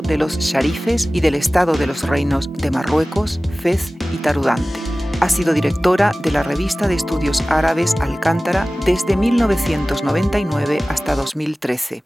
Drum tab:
CC |----------------|----------------|x---------------|----------------|
HH |x-xxx-xxx-xxx-xx|x-xxx-xxx-xxx-xx|x-xxx-xxx-xxx-xx|x-xxx-xxx-xxx-xx|
SD |----o-------o---|----o-------o---|----o-------o---|----o-------o---|
BD |o-------o-o-----|o-----o-o-o-----|o---o---o---o---|o---o---o---o---|

CC |----------------|
HH |x-xxx-xxx-xxx-ox|
SD |----o-------o---|
BD |o---o---o---o---|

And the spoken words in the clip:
de los sharifes y del estado de los reinos de Marruecos, Fez y Tarudante. Ha sido directora de la revista de estudios árabes Alcántara desde 1999 hasta 2013.